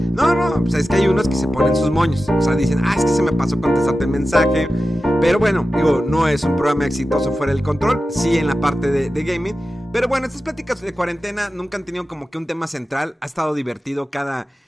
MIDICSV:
0, 0, Header, 1, 3, 480
1, 0, Start_track
1, 0, Key_signature, -2, "major"
1, 0, Tempo, 346220
1, 1725, Time_signature, 4, 2, 24, 8
1, 19458, End_track
2, 0, Start_track
2, 0, Title_t, "Upright piano"
2, 0, Program_c, 0, 0
2, 281, Note_on_c, 0, 62, 76
2, 290, Note_on_c, 0, 65, 72
2, 297, Note_on_c, 0, 70, 88
2, 620, Note_off_c, 0, 62, 0
2, 625, Note_off_c, 0, 65, 0
2, 628, Note_off_c, 0, 70, 0
2, 1239, Note_on_c, 0, 62, 80
2, 1245, Note_on_c, 0, 65, 72
2, 1248, Note_on_c, 0, 70, 83
2, 1578, Note_off_c, 0, 62, 0
2, 1581, Note_off_c, 0, 65, 0
2, 1583, Note_off_c, 0, 70, 0
2, 2199, Note_on_c, 0, 63, 82
2, 2209, Note_on_c, 0, 67, 75
2, 2217, Note_on_c, 0, 72, 87
2, 2536, Note_off_c, 0, 63, 0
2, 2541, Note_off_c, 0, 67, 0
2, 2545, Note_off_c, 0, 72, 0
2, 3158, Note_on_c, 0, 62, 79
2, 3160, Note_on_c, 0, 67, 75
2, 3168, Note_on_c, 0, 70, 86
2, 3494, Note_off_c, 0, 62, 0
2, 3495, Note_off_c, 0, 67, 0
2, 3499, Note_off_c, 0, 70, 0
2, 4097, Note_on_c, 0, 62, 81
2, 4100, Note_on_c, 0, 65, 73
2, 4101, Note_on_c, 0, 70, 94
2, 4441, Note_off_c, 0, 62, 0
2, 4443, Note_off_c, 0, 65, 0
2, 4444, Note_off_c, 0, 70, 0
2, 5055, Note_on_c, 0, 62, 87
2, 5058, Note_on_c, 0, 70, 89
2, 5060, Note_on_c, 0, 65, 76
2, 5399, Note_off_c, 0, 62, 0
2, 5400, Note_off_c, 0, 70, 0
2, 5401, Note_off_c, 0, 65, 0
2, 6013, Note_on_c, 0, 63, 83
2, 6023, Note_on_c, 0, 67, 71
2, 6027, Note_on_c, 0, 72, 96
2, 6356, Note_off_c, 0, 63, 0
2, 6361, Note_off_c, 0, 67, 0
2, 6363, Note_off_c, 0, 72, 0
2, 6979, Note_on_c, 0, 62, 76
2, 6980, Note_on_c, 0, 65, 69
2, 6986, Note_on_c, 0, 70, 86
2, 7318, Note_off_c, 0, 62, 0
2, 7318, Note_off_c, 0, 65, 0
2, 7321, Note_off_c, 0, 70, 0
2, 7939, Note_on_c, 0, 62, 78
2, 7948, Note_on_c, 0, 65, 71
2, 7950, Note_on_c, 0, 70, 85
2, 8277, Note_off_c, 0, 62, 0
2, 8281, Note_off_c, 0, 65, 0
2, 8283, Note_off_c, 0, 70, 0
2, 8901, Note_on_c, 0, 62, 76
2, 8905, Note_on_c, 0, 65, 65
2, 8911, Note_on_c, 0, 70, 77
2, 9238, Note_off_c, 0, 62, 0
2, 9240, Note_off_c, 0, 65, 0
2, 9243, Note_off_c, 0, 70, 0
2, 9845, Note_on_c, 0, 63, 69
2, 9854, Note_on_c, 0, 67, 69
2, 9858, Note_on_c, 0, 72, 80
2, 10190, Note_off_c, 0, 63, 0
2, 10194, Note_off_c, 0, 67, 0
2, 10197, Note_off_c, 0, 72, 0
2, 10821, Note_on_c, 0, 62, 75
2, 10823, Note_on_c, 0, 67, 63
2, 10830, Note_on_c, 0, 70, 76
2, 11159, Note_off_c, 0, 62, 0
2, 11160, Note_off_c, 0, 67, 0
2, 11164, Note_off_c, 0, 70, 0
2, 11295, Note_on_c, 0, 62, 64
2, 11321, Note_on_c, 0, 65, 57
2, 11346, Note_on_c, 0, 70, 68
2, 16899, Note_off_c, 0, 62, 0
2, 16925, Note_off_c, 0, 65, 0
2, 16950, Note_off_c, 0, 70, 0
2, 19458, End_track
3, 0, Start_track
3, 0, Title_t, "Fretless electric bass"
3, 0, Program_c, 1, 35
3, 0, Note_on_c, 1, 34, 107
3, 195, Note_off_c, 1, 34, 0
3, 293, Note_on_c, 1, 38, 82
3, 674, Note_off_c, 1, 38, 0
3, 768, Note_on_c, 1, 34, 96
3, 1151, Note_off_c, 1, 34, 0
3, 1245, Note_on_c, 1, 38, 87
3, 1629, Note_off_c, 1, 38, 0
3, 1726, Note_on_c, 1, 36, 105
3, 2108, Note_off_c, 1, 36, 0
3, 2199, Note_on_c, 1, 38, 83
3, 2584, Note_off_c, 1, 38, 0
3, 2679, Note_on_c, 1, 31, 89
3, 3063, Note_off_c, 1, 31, 0
3, 3159, Note_on_c, 1, 34, 84
3, 3542, Note_off_c, 1, 34, 0
3, 3639, Note_on_c, 1, 34, 110
3, 4021, Note_off_c, 1, 34, 0
3, 4115, Note_on_c, 1, 38, 90
3, 4498, Note_off_c, 1, 38, 0
3, 4593, Note_on_c, 1, 34, 99
3, 4976, Note_off_c, 1, 34, 0
3, 5071, Note_on_c, 1, 38, 92
3, 5455, Note_off_c, 1, 38, 0
3, 5547, Note_on_c, 1, 36, 106
3, 5931, Note_off_c, 1, 36, 0
3, 6034, Note_on_c, 1, 36, 86
3, 6415, Note_off_c, 1, 36, 0
3, 6512, Note_on_c, 1, 34, 96
3, 6893, Note_off_c, 1, 34, 0
3, 7000, Note_on_c, 1, 38, 81
3, 7377, Note_off_c, 1, 38, 0
3, 7477, Note_on_c, 1, 34, 86
3, 8239, Note_off_c, 1, 34, 0
3, 8435, Note_on_c, 1, 38, 81
3, 8814, Note_off_c, 1, 38, 0
3, 8909, Note_on_c, 1, 41, 89
3, 9098, Note_off_c, 1, 41, 0
3, 9386, Note_on_c, 1, 36, 88
3, 10153, Note_off_c, 1, 36, 0
3, 10349, Note_on_c, 1, 31, 82
3, 10731, Note_off_c, 1, 31, 0
3, 10824, Note_on_c, 1, 38, 91
3, 11016, Note_off_c, 1, 38, 0
3, 11309, Note_on_c, 1, 34, 81
3, 16913, Note_off_c, 1, 34, 0
3, 19458, End_track
0, 0, End_of_file